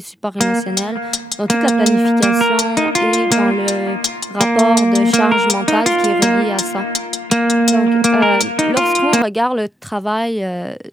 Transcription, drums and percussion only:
0.41 closed hi-hat medium
0.77 closed hi-hat medium
1.13 closed hi-hat medium
1.32 closed hi-hat soft
1.50 closed hi-hat medium
1.68 closed hi-hat soft
1.86 closed hi-hat medium
2.22 closed hi-hat medium
2.59 closed hi-hat medium
2.77 closed hi-hat soft
2.95 closed hi-hat medium
3.13 closed hi-hat soft
3.32 closed hi-hat medium
3.68 closed hi-hat medium
4.04 closed hi-hat medium
4.22 closed hi-hat soft
4.41 closed hi-hat medium
4.59 closed hi-hat soft
4.77 closed hi-hat medium
4.95 closed hi-hat soft
5.14 closed hi-hat medium
5.50 closed hi-hat medium
5.68 closed hi-hat soft
5.86 closed hi-hat medium
6.04 closed hi-hat soft
6.22 closed hi-hat medium
6.59 closed hi-hat medium
6.95 closed hi-hat medium
7.13 closed hi-hat soft
7.31 closed hi-hat medium
7.50 closed hi-hat soft
7.68 closed hi-hat medium
8.04 closed hi-hat medium
8.41 closed hi-hat medium
8.59 closed hi-hat soft
8.77 closed hi-hat medium
8.95 closed hi-hat soft
9.13 closed hi-hat medium

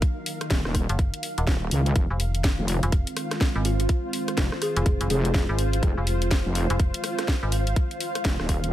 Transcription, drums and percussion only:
0.02 kick loud
0.02 closed hi-hat medium
0.26 open hi-hat loud
0.41 cross-stick medium
0.41 closed hi-hat soft
0.50 kick loud
0.50 snare loud
0.50 closed hi-hat medium
0.65 cross-stick medium
0.65 snare soft
0.75 kick medium
0.75 cross-stick medium
0.75 open hi-hat loud
0.89 closed hi-hat soft
0.99 kick loud
0.99 closed hi-hat medium
1.14 closed hi-hat medium
1.23 open hi-hat loud
1.38 closed hi-hat medium
1.47 kick loud
1.47 snare loud
1.71 open hi-hat loud
1.86 closed hi-hat soft
1.96 kick loud
1.96 closed hi-hat medium
2.20 open hi-hat loud
2.35 closed hi-hat soft
2.44 kick loud
2.44 snare loud
2.44 closed hi-hat medium
2.68 open hi-hat loud
2.83 closed hi-hat soft
2.92 kick loud
2.92 closed hi-hat medium
3.07 closed hi-hat medium
3.17 cross-stick medium
3.17 open hi-hat loud
3.31 cross-stick medium
3.31 snare soft
3.31 closed hi-hat medium
3.41 kick loud
3.41 snare loud
3.65 open hi-hat loud
3.80 closed hi-hat medium
3.89 kick loud
3.89 closed hi-hat medium
4.13 open hi-hat loud
4.28 cross-stick medium
4.28 closed hi-hat medium
4.37 kick loud
4.37 snare loud
4.37 closed hi-hat medium
4.52 cross-stick medium
4.52 snare soft
4.62 cross-stick medium
4.62 open hi-hat loud
4.77 closed hi-hat medium
4.86 kick loud
4.86 closed hi-hat medium
5.01 closed hi-hat medium
5.10 open hi-hat loud
5.25 closed hi-hat medium
5.34 kick loud
5.34 snare loud
5.59 open hi-hat loud
5.73 closed hi-hat medium
5.83 kick loud
5.83 closed hi-hat medium
6.07 open hi-hat loud
6.22 closed hi-hat medium
6.31 kick loud
6.31 snare loud
6.31 closed hi-hat medium
6.55 open hi-hat medium
6.70 closed hi-hat medium
6.80 kick loud
6.80 closed hi-hat medium
6.94 closed hi-hat medium
7.04 cross-stick medium
7.04 open hi-hat loud
7.19 cross-stick medium
7.19 snare soft
7.19 closed hi-hat medium
7.28 kick loud
7.28 snare loud
7.52 open hi-hat loud
7.67 closed hi-hat medium
7.76 kick loud
7.76 closed hi-hat medium
7.91 closed hi-hat soft
8.01 open hi-hat loud
8.15 cross-stick medium
8.15 closed hi-hat medium
8.25 kick loud
8.25 snare loud
8.25 closed hi-hat medium
8.40 cross-stick medium
8.40 snare soft
8.49 kick medium
8.49 cross-stick medium
8.49 open hi-hat loud
8.64 closed hi-hat medium

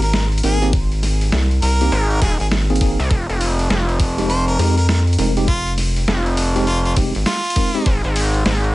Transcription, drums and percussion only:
0.02 open hi-hat soft
0.14 snare loud
0.14 open hi-hat soft
0.32 open hi-hat soft
0.38 closed hi-hat medium
0.43 open hi-hat medium
0.62 open hi-hat soft
0.73 kick loud
0.73 open hi-hat soft
0.92 open hi-hat soft
1.03 snare soft
1.03 open hi-hat medium
1.21 open hi-hat soft
1.32 snare loud
1.32 open hi-hat soft
1.51 open hi-hat soft
1.62 open hi-hat medium
1.81 open hi-hat soft
1.92 open hi-hat soft
2.10 open hi-hat soft
2.22 kick loud
2.22 snare soft
2.22 open hi-hat medium
2.40 open hi-hat soft
2.52 snare loud
2.52 open hi-hat soft
2.70 open hi-hat soft
2.76 closed hi-hat medium
2.81 kick loud
2.81 open hi-hat medium
3.00 open hi-hat soft
3.11 kick loud
3.11 open hi-hat soft
3.30 open hi-hat soft
3.41 open hi-hat medium
3.59 open hi-hat soft
3.70 snare loud
3.70 open hi-hat soft
3.89 open hi-hat soft
4.00 kick loud
4.00 open hi-hat medium
4.18 open hi-hat soft
4.30 open hi-hat soft
4.48 open hi-hat soft
4.59 open hi-hat medium
4.78 open hi-hat soft
4.89 snare loud
4.89 open hi-hat soft
5.07 open hi-hat soft
5.13 closed hi-hat medium
5.19 open hi-hat medium
5.37 open hi-hat soft
5.48 kick loud
5.48 open hi-hat soft
5.67 open hi-hat soft
5.78 snare soft
5.78 open hi-hat medium
5.96 open hi-hat soft
6.08 snare loud
6.08 open hi-hat soft
6.26 open hi-hat soft
6.37 open hi-hat medium
6.56 open hi-hat soft
6.67 open hi-hat soft
6.85 open hi-hat soft
6.96 kick loud
6.96 open hi-hat medium
7.15 open hi-hat soft
7.26 snare loud
7.26 open hi-hat soft
7.45 open hi-hat soft
7.50 closed hi-hat medium
7.56 kick loud
7.56 open hi-hat medium
7.75 open hi-hat soft
7.86 kick loud
7.86 open hi-hat soft
8.04 open hi-hat soft
8.16 open hi-hat medium
8.34 open hi-hat soft
8.46 snare loud
8.46 open hi-hat soft
8.64 open hi-hat soft

